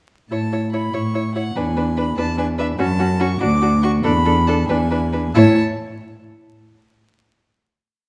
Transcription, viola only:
0, 0, Header, 1, 2, 480
1, 0, Start_track
1, 0, Key_signature, 3, "major"
1, 0, Tempo, 414651
1, 367, Time_signature, 6, 3, 24, 8
1, 4683, Tempo, 431034
1, 9178, End_track
2, 0, Start_track
2, 0, Title_t, "Viola"
2, 0, Program_c, 0, 41
2, 359, Note_on_c, 0, 64, 34
2, 452, Note_off_c, 0, 64, 0
2, 605, Note_on_c, 0, 64, 31
2, 697, Note_off_c, 0, 64, 0
2, 848, Note_on_c, 0, 64, 32
2, 941, Note_off_c, 0, 64, 0
2, 1086, Note_on_c, 0, 64, 36
2, 1179, Note_off_c, 0, 64, 0
2, 1321, Note_on_c, 0, 64, 35
2, 1414, Note_off_c, 0, 64, 0
2, 1565, Note_on_c, 0, 64, 36
2, 1657, Note_off_c, 0, 64, 0
2, 1807, Note_on_c, 0, 62, 44
2, 1899, Note_off_c, 0, 62, 0
2, 2045, Note_on_c, 0, 62, 39
2, 2138, Note_off_c, 0, 62, 0
2, 2277, Note_on_c, 0, 62, 42
2, 2370, Note_off_c, 0, 62, 0
2, 2520, Note_on_c, 0, 62, 49
2, 2612, Note_off_c, 0, 62, 0
2, 2750, Note_on_c, 0, 62, 48
2, 2843, Note_off_c, 0, 62, 0
2, 2990, Note_on_c, 0, 62, 48
2, 3082, Note_off_c, 0, 62, 0
2, 3227, Note_on_c, 0, 61, 64
2, 3319, Note_off_c, 0, 61, 0
2, 3470, Note_on_c, 0, 61, 53
2, 3562, Note_off_c, 0, 61, 0
2, 3706, Note_on_c, 0, 61, 56
2, 3798, Note_off_c, 0, 61, 0
2, 3946, Note_on_c, 0, 62, 66
2, 4039, Note_off_c, 0, 62, 0
2, 4192, Note_on_c, 0, 62, 58
2, 4285, Note_off_c, 0, 62, 0
2, 4434, Note_on_c, 0, 62, 50
2, 4526, Note_off_c, 0, 62, 0
2, 4681, Note_on_c, 0, 62, 66
2, 4770, Note_off_c, 0, 62, 0
2, 4918, Note_on_c, 0, 62, 54
2, 5008, Note_off_c, 0, 62, 0
2, 5160, Note_on_c, 0, 62, 53
2, 5249, Note_off_c, 0, 62, 0
2, 5408, Note_on_c, 0, 62, 59
2, 5498, Note_off_c, 0, 62, 0
2, 5651, Note_on_c, 0, 62, 50
2, 5741, Note_off_c, 0, 62, 0
2, 5893, Note_on_c, 0, 62, 43
2, 5983, Note_off_c, 0, 62, 0
2, 6131, Note_on_c, 0, 64, 68
2, 6398, Note_off_c, 0, 64, 0
2, 9178, End_track
0, 0, End_of_file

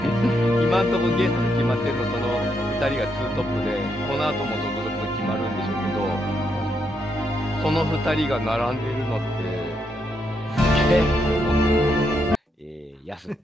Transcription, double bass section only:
0, 0, Header, 1, 2, 480
1, 0, Start_track
1, 0, Tempo, 864553
1, 19, Time_signature, 4, 2, 24, 8
1, 3860, Tempo, 907716
1, 5780, Tempo, 870827
1, 6754, End_track
2, 0, Start_track
2, 0, Title_t, "Double bass section"
2, 0, Program_c, 0, 48
2, 21, Note_on_c, 0, 34, 64
2, 956, Note_off_c, 0, 34, 0
2, 976, Note_on_c, 0, 32, 63
2, 2869, Note_off_c, 0, 32, 0
2, 2887, Note_on_c, 0, 31, 63
2, 3836, Note_off_c, 0, 31, 0
2, 3856, Note_on_c, 0, 32, 56
2, 4794, Note_off_c, 0, 32, 0
2, 4808, Note_on_c, 0, 33, 49
2, 5649, Note_off_c, 0, 33, 0
2, 5776, Note_on_c, 0, 38, 92
2, 6202, Note_off_c, 0, 38, 0
2, 6258, Note_on_c, 0, 38, 84
2, 6680, Note_off_c, 0, 38, 0
2, 6734, Note_on_c, 0, 29, 92
2, 6754, Note_off_c, 0, 29, 0
2, 6754, End_track
0, 0, End_of_file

